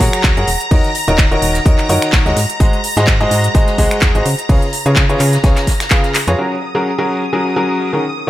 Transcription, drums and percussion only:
0.00 kick medium
0.00 snare soft
0.00 closed hi-hat medium
0.00 open hi-hat loud
0.13 finger snap medium
0.13 closed hi-hat soft
0.23 kick loud
0.23 snare loud
0.23 clap loud
0.23 closed hi-hat soft
0.23 closed hi-hat medium
0.37 closed hi-hat soft
0.47 closed hi-hat medium
0.47 open hi-hat loud
0.61 closed hi-hat medium
0.71 kick loud
0.71 closed hi-hat medium
0.71 open hi-hat medium
0.84 closed hi-hat soft
0.95 closed hi-hat medium
0.95 open hi-hat loud
1.08 closed hi-hat soft
1.18 kick loud
1.18 snare loud
1.18 clap loud
1.18 closed hi-hat medium
1.32 closed hi-hat soft
1.42 closed hi-hat medium
1.42 open hi-hat loud
1.54 snare medium
1.54 closed hi-hat medium
1.66 kick loud
1.66 closed hi-hat medium
1.78 clap soft
1.78 closed hi-hat soft
1.89 closed hi-hat medium
1.89 open hi-hat loud
2.02 finger snap medium
2.02 closed hi-hat medium
2.12 kick loud
2.12 snare loud
2.12 clap loud
2.12 closed hi-hat medium
2.26 snare soft
2.26 closed hi-hat soft
2.36 snare soft
2.36 closed hi-hat medium
2.36 open hi-hat loud
2.50 closed hi-hat medium
2.60 kick loud
2.60 closed hi-hat medium
2.73 closed hi-hat soft
2.84 closed hi-hat medium
2.84 open hi-hat loud
2.97 snare soft
2.97 closed hi-hat medium
3.07 kick loud
3.07 snare loud
3.07 clap loud
3.07 closed hi-hat medium
3.21 closed hi-hat soft
3.31 closed hi-hat medium
3.31 open hi-hat loud
3.44 closed hi-hat medium
3.55 kick loud
3.55 closed hi-hat medium
3.67 snare medium
3.67 closed hi-hat soft
3.78 kick medium
3.78 snare soft
3.78 closed hi-hat medium
3.78 open hi-hat loud
3.91 finger snap medium
3.91 closed hi-hat medium
4.01 kick loud
4.01 snare loud
4.01 clap loud
4.01 closed hi-hat medium
4.15 closed hi-hat soft
4.25 closed hi-hat medium
4.25 open hi-hat loud
4.39 closed hi-hat medium
4.49 kick loud
4.49 closed hi-hat medium
4.49 open hi-hat medium
4.62 closed hi-hat soft
4.73 closed hi-hat medium
4.73 open hi-hat loud
4.86 closed hi-hat medium
4.96 kick loud
4.96 snare loud
4.96 clap loud
4.96 closed hi-hat medium
5.09 closed hi-hat soft
5.19 clap soft
5.19 closed hi-hat medium
5.19 open hi-hat loud
5.33 snare soft
5.33 closed hi-hat medium
5.44 kick loud
5.44 snare loud
5.44 closed hi-hat medium
5.56 snare loud
5.56 clap soft
5.56 closed hi-hat medium
5.56 closed hi-hat soft
5.67 kick medium
5.67 snare loud
5.67 closed hi-hat medium
5.67 open hi-hat loud
5.80 finger snap medium
5.80 snare loud
5.80 closed hi-hat medium
5.90 kick loud
5.90 snare loud
5.90 clap loud
5.90 closed hi-hat medium
6.04 snare medium
6.04 closed hi-hat soft
6.14 snare soft
6.14 clap medium
6.14 closed hi-hat medium
6.14 open hi-hat loud
6.28 closed hi-hat medium
6.38 closed hi-hat medium
6.62 closed hi-hat medium
6.75 snare soft
6.85 closed hi-hat medium
7.09 closed hi-hat medium
7.45 snare soft
7.56 snare soft
7.56 closed hi-hat medium
7.80 closed hi-hat medium
8.03 closed hi-hat medium

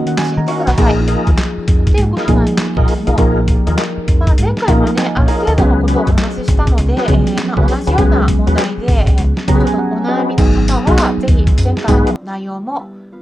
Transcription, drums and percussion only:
0.07 closed hi-hat medium
0.17 snare loud
0.17 clap medium
0.17 closed hi-hat medium
0.48 open hi-hat medium
0.67 snare medium
0.67 closed hi-hat medium
0.78 kick loud
0.78 closed hi-hat medium
0.78 crash loud
1.08 closed hi-hat medium
1.27 kick medium
1.27 closed hi-hat soft
1.38 snare loud
1.38 clap medium
1.38 closed hi-hat medium
1.68 kick medium
1.68 closed hi-hat medium
1.87 kick loud
1.87 closed hi-hat medium
1.98 closed hi-hat medium
2.17 snare medium
2.28 kick medium
2.28 closed hi-hat medium
2.47 closed hi-hat medium
2.57 snare loud
2.57 clap medium
2.57 closed hi-hat medium
2.77 kick medium
2.88 open hi-hat medium
3.07 closed hi-hat medium
3.18 kick loud
3.18 closed hi-hat medium
3.48 kick medium
3.48 closed hi-hat medium
3.67 closed hi-hat soft
3.78 snare loud
3.78 clap medium
3.78 closed hi-hat medium
4.08 kick loud
4.08 closed hi-hat medium
4.27 kick loud
4.27 closed hi-hat medium
4.38 closed hi-hat medium
4.57 snare medium
4.68 kick loud
4.68 closed hi-hat medium
4.87 closed hi-hat medium
4.98 snare loud
4.98 clap medium
4.98 closed hi-hat medium
5.17 kick loud
5.28 open hi-hat medium
5.47 closed hi-hat medium
5.58 kick loud
5.58 closed hi-hat medium
5.88 closed hi-hat medium
6.07 kick medium
6.07 closed hi-hat soft
6.18 snare loud
6.18 clap medium
6.18 closed hi-hat medium
6.48 kick loud
6.48 closed hi-hat medium
6.67 kick medium
6.67 closed hi-hat medium
6.78 closed hi-hat medium
6.97 snare medium
7.08 kick loud
7.08 closed hi-hat medium
7.27 closed hi-hat medium
7.38 snare loud
7.38 clap medium
7.38 closed hi-hat medium
7.57 kick medium
7.68 open hi-hat medium
7.87 closed hi-hat medium
7.98 kick loud
7.98 closed hi-hat medium
8.28 kick loud
8.28 closed hi-hat medium
8.47 closed hi-hat medium
8.58 snare loud
8.58 clap loud
8.58 closed hi-hat medium
8.88 kick loud
8.88 open hi-hat medium
9.07 kick loud
9.07 closed hi-hat medium
9.18 closed hi-hat medium
9.37 snare medium
9.48 kick loud
9.48 closed hi-hat medium
9.67 closed hi-hat medium
10.38 kick loud
10.38 closed hi-hat medium
10.38 crash loud
10.38 tambourine medium
10.68 closed hi-hat medium
10.68 tambourine medium
10.87 kick medium
10.87 closed hi-hat medium
10.98 snare loud
10.98 clap loud
10.98 closed hi-hat medium
10.98 tambourine medium
11.28 kick loud
11.28 closed hi-hat medium
11.47 kick loud
11.47 closed hi-hat medium
11.58 closed hi-hat medium
11.58 tambourine medium
11.77 snare medium
11.88 kick loud
11.88 closed hi-hat medium
11.88 tambourine medium
12.07 closed hi-hat medium

